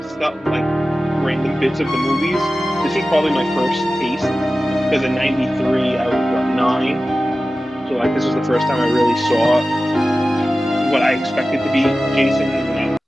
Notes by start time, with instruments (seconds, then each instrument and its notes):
Already playing: grand piano C#2 G#2 C#4 E4 A#4, string section C#3 G3 E4
0.45 grand piano D#2 A#2 D#4 F4 G4, steel-string acoustic guitar D#3, string section F3 D#4
0.92 steel-string acoustic guitar G3
1.39 steel-string acoustic guitar D#4
1.86 steel-string acoustic guitar G3, violin section C#6
2.33 steel-string acoustic guitar D#4, grand piano D#4 F4 G4, string section F4, violin section C6
2.80 steel-string acoustic guitar A#4, violin section A#5
3.28 steel-string acoustic guitar D#4, violin section A#5
3.75 steel-string acoustic guitar A#4
4.22 grand piano C2 G2 C4 D#4 G4, steel-string acoustic guitar C3, string section C3 D#4, violin section D#5
4.69 steel-string acoustic guitar C4
5.17 steel-string acoustic guitar D#4
5.65 steel-string acoustic guitar C4, grand piano D#5
6.11 grand piano C4 D#4 G4 F5, steel-string acoustic guitar D#4
6.36 grand piano D#5
6.60 steel-string acoustic guitar G4, grand piano F5
7.08 steel-string acoustic guitar D#4, grand piano G5
7.32 grand piano G5
7.57 steel-string acoustic guitar G4
8.03 grand piano G#2 D#3 C4 D#4 G#4, string section G#2 D#3 C4, steel-string acoustic guitar G#2, french horn section D#4
8.29 steel-string acoustic guitar C4
8.52 steel-string acoustic guitar G#4, violin section A#5
8.77 steel-string acoustic guitar D#4
9.01 steel-string acoustic guitar G#4
9.25 steel-string acoustic guitar C4
9.48 steel-string acoustic guitar D#4
9.72 steel-string acoustic guitar G#4
9.94 steel-string acoustic guitar G#2, string section F3, grand piano C4 F4, violin section G#5
10.19 steel-string acoustic guitar C4
10.43 steel-string acoustic guitar G#4, violin section F5
10.66 steel-string acoustic guitar D#4
10.90 steel-string acoustic guitar G#4
11.15 steel-string acoustic guitar C4
11.38 violin section E5
11.61 steel-string acoustic guitar G#4
11.82 grand piano C#2 G#2 C#4 E4 G#4, steel-string acoustic guitar C#3, string section C#3 E3 G#3, french horn section C#4
12.07 steel-string acoustic guitar C#4
12.31 steel-string acoustic guitar G#4
12.55 steel-string acoustic guitar E4
12.77 french horn section E4, steel-string acoustic guitar G#4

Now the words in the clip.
stuff like random bits of the movies, this was probably my first taste because in 93 i was what nine? So like this was the first time i really saw what i expected to be jason not